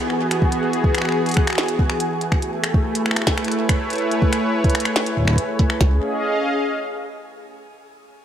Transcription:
Already playing: analog synth pad E3 B3 D#4 F#4 G#4 A#4, synth texture G#4 G#5
0.10 finger snap
0.31 finger snap, closed hi-hat
0.42 kick
0.52 closed hi-hat
0.73 closed hi-hat
0.84 kick
0.95 finger snap, closed hi-hat
0.98 finger snap
1.02 finger snap
1.05 finger snap
1.09 finger snap
1.12 finger snap
1.26 closed hi-hat
1.29 closed hi-hat
1.31 closed hi-hat
1.34 finger snap, kick, closed hi-hat
1.47 finger snap, closed hi-hat
1.50 finger snap
1.53 finger snap
1.55 finger snap
1.58 finger snap, snare
1.61 finger snap
1.63 finger snap
1.66 finger snap, closed hi-hat
1.79 kick
1.90 finger snap
2.00 closed hi-hat
2.21 closed hi-hat
2.32 finger snap, kick
2.42 analog synth pad A3, closed hi-hat
2.64 finger snap, closed hi-hat
2.70 analog synth pad E4
2.74 kick
2.82 analog synth pad B4
2.95 closed hi-hat
3.06 finger snap
3.11 finger snap
3.16 finger snap, closed hi-hat
3.22 finger snap
3.27 kick, snare
3.38 analog synth pad C#5, finger snap, closed hi-hat
3.45 finger snap, closed hi-hat
3.52 closed hi-hat
3.69 finger snap, kick, closed hi-hat
3.90 closed hi-hat
3.93 closed hi-hat
3.96 closed hi-hat
3.98 closed hi-hat
4.12 closed hi-hat
4.22 kick
4.33 finger snap, closed hi-hat
4.64 kick, closed hi-hat
4.70 closed hi-hat
4.75 finger snap, closed hi-hat
4.80 closed hi-hat
4.85 finger snap, closed hi-hat
4.96 snare
5.06 closed hi-hat
5.17 kick
5.20 kick
5.23 kick
5.25 finger snap, kick
5.28 kick
5.30 kick
5.33 kick
5.36 kick, closed hi-hat
5.59 kick, closed hi-hat
5.70 finger snap
5.80 analog synth bass C#2, analog synth pad C#4, kick, snare
5.87 analog synth pad G#4
5.93 analog synth pad D#5
6.00 analog synth pad F5

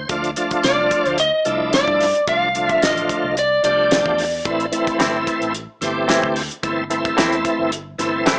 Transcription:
0.09 fingered electric bass D2, tonewheel organ F3 A3 D4 F4, kick, closed hi-hat
0.24 closed hi-hat
0.36 tonewheel organ F3 A3 D4 F4, closed hi-hat
0.51 kick, closed hi-hat
0.63 fingered electric bass C2, electric slide guitar D5, snare, closed hi-hat
0.91 kick, closed hi-hat
1.06 fingered electric bass D2, electric slide guitar C5, closed hi-hat
1.18 electric slide guitar D#5, closed hi-hat
1.45 fingered electric bass C2, tonewheel organ F3 A3 D4 E4, closed hi-hat
1.73 electric slide guitar D5, snare, closed hi-hat
1.88 fingered electric bass G2, kick
2.00 snare, open hi-hat
2.15 closed hi-hat
2.27 fingered electric bass C2, tonewheel organ F3 A3 D4 F4, electric slide guitar F5, kick, closed hi-hat
2.54 tonewheel organ D3 F3 A3 F4, closed hi-hat
2.69 electric slide guitar E5, kick, closed hi-hat
2.82 fingered electric bass A1, electric slide guitar D#5, snare, closed hi-hat
2.97 closed hi-hat
3.09 kick, closed hi-hat
3.24 fingered electric bass C2
3.37 electric slide guitar D5, closed hi-hat
3.63 fingered electric bass C2, tonewheel organ F3 A3 D4 G4, electric slide guitar D5, closed hi-hat
3.91 snare, closed hi-hat
4.06 fingered electric bass E2, kick
4.18 open hi-hat
4.45 fingered electric bass A1, tonewheel organ E3 A3 C4 E4, kick, closed hi-hat
4.60 closed hi-hat
4.72 tonewheel organ E3 A3 C4 E4, closed hi-hat
4.87 kick, closed hi-hat
4.99 fingered electric bass G1, clean electric guitar A2 E3 C4 E4, snare, closed hi-hat
5.27 kick, closed hi-hat
5.41 fingered electric bass A1, closed hi-hat
5.55 closed hi-hat
5.81 fingered electric bass G1, tonewheel organ E3 A3 C4 G4, snare, closed hi-hat
6.08 clean electric guitar A2 E3 C4 E4, snare, closed hi-hat
6.23 fingered electric bass D2, kick
6.36 open hi-hat
6.51 closed hi-hat
6.63 fingered electric bass G1, tonewheel organ E3 A3 C4 E4, kick, closed hi-hat
6.90 tonewheel organ E3 A3 C4 E4, closed hi-hat
7.05 kick, closed hi-hat
7.17 fingered electric bass E2, clean electric guitar A2 E3 C4 E4, snare, closed hi-hat
7.32 closed hi-hat
7.45 kick, closed hi-hat
7.59 fingered electric bass G1
7.72 closed hi-hat
7.98 fingered electric bass G1, tonewheel organ E3 A3 C4 E4, snare, closed hi-hat
8.26 clean electric guitar A2 E3 C4 E4, snare, closed hi-hat

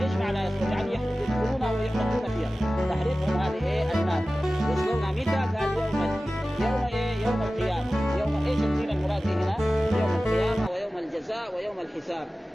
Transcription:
Already playing: fingered electric bass F#2, accordion A3 D4 F#4
0.10 saxophone section G3, short guiro
0.28 fingered electric bass G1, high conga, long guiro
0.60 saxophone section G3, accordion B3 D4 G4, high conga, short guiro
0.78 short guiro
0.94 fingered electric bass G1, saxophone section B3, high conga, long guiro
1.27 fingered electric bass B1, accordion B3 D4 E4, high conga, short guiro
1.44 short guiro
1.60 fingered electric bass A1, saxophone section A3, high conga, long guiro
1.94 saxophone section B3, accordion C#4 E4 A4, high conga, short guiro
2.11 short guiro
2.27 fingered electric bass A1, saxophone section A3, high conga, long guiro
2.60 fingered electric bass C#2, accordion C#4 E4 A4, high conga, short guiro
2.76 saxophone section F#3, short guiro
2.94 fingered electric bass D2, high conga, long guiro
3.26 saxophone section F#3, accordion D4 F#4 A4, high conga, short guiro
3.43 saxophone section A3, short guiro
3.59 fingered electric bass D2, saxophone section B3, high conga, long guiro
3.93 fingered electric bass F#2, accordion D4 F#4 A4, saxophone section E4, high conga, short guiro
4.09 saxophone section E4, short guiro
4.26 fingered electric bass D2, saxophone section D4, high conga, long guiro
4.42 saxophone section F#4
4.60 accordion D4 F#4 A4, high conga, short guiro
4.76 saxophone section F#4, short guiro
4.93 fingered electric bass D2, high conga, long guiro
5.26 fingered electric bass F#2, accordion D4 F#4 A4, saxophone section E4, high conga, short guiro
5.43 short guiro
5.59 fingered electric bass G1, saxophone section G4, high conga, long guiro
5.75 saxophone section E4
5.92 saxophone section D4, accordion D4 G4 B4, high conga, short guiro
6.09 short guiro
6.25 fingered electric bass G1, saxophone section E4, high conga, long guiro
6.42 saxophone section D4
6.58 fingered electric bass B1, saxophone section B3, accordion D4 G4 B4, high conga, short guiro
6.76 short guiro
6.91 fingered electric bass A1, saxophone section A3, high conga, long guiro
7.25 saxophone section B3, accordion C#4 E4 A4, high conga, short guiro
7.42 saxophone section A3, short guiro
7.58 fingered electric bass A1, saxophone section A3, high conga, long guiro
7.75 saxophone section B3
7.91 fingered electric bass C#2, accordion C#4 E4 A4, saxophone section C#4, high conga, short guiro
8.08 short guiro
8.25 fingered electric bass D2, saxophone section D4, high conga, long guiro
8.58 accordion D4 F#4 A4, high conga, short guiro
8.74 short guiro
8.91 fingered electric bass D2, high conga, long guiro
9.24 fingered electric bass F#2, accordion D4 F#4 A4, high conga, short guiro
9.41 short guiro
9.57 fingered electric bass D2, saxophone section A3, high conga, long guiro
9.90 fingered electric bass F#2, saxophone section B3, accordion D4 F#4 A4, high conga, short guiro
10.08 short guiro
10.24 fingered electric bass A1, saxophone section A3, long guiro
10.57 fingered electric bass A1, accordion D4 F#4 A4, high conga, short guiro

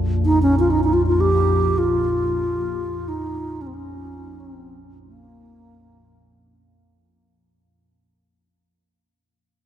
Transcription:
Already playing: ambient pad A#1 F2
0.25 bass flute D#4
0.42 bass flute C#4
0.59 bass flute F4
0.70 bass flute D#4
0.84 bass flute D#4
0.93 bass flute F4
1.07 bass flute F4
1.20 bass flute G4
1.78 bass flute F4
3.08 bass flute D#4
3.61 bass flute C#4
3.67 bass flute C4
3.74 bass flute C#4
4.40 bass flute C4
5.07 bass flute A#3

